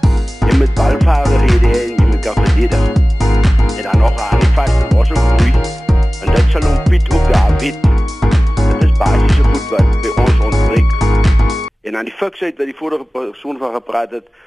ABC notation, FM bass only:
X:1
M:4/4
L:1/16
Q:"Swing 16ths" 1/4=123
K:G#dor
V:1 name="FM bass" clef=bass
G,,, z2 G,,, z2 G,,, z3 G,,,3 G,,, z2 | G,,, z2 G,,, z2 G,,, z3 G,,,3 G,,, z2 | A,,, z2 A,,, z2 A,,, z3 A,,,3 A,,, z2 | D,,, z2 D,,, z2 D,,, z3 D,,,3 D,, z2 |
G,,, z2 G,,, z2 G,,, z3 G,,,3 G,,, z2 | G,,, z2 G,,, z2 G,,, z3 G,,,3 G,,, z2 |]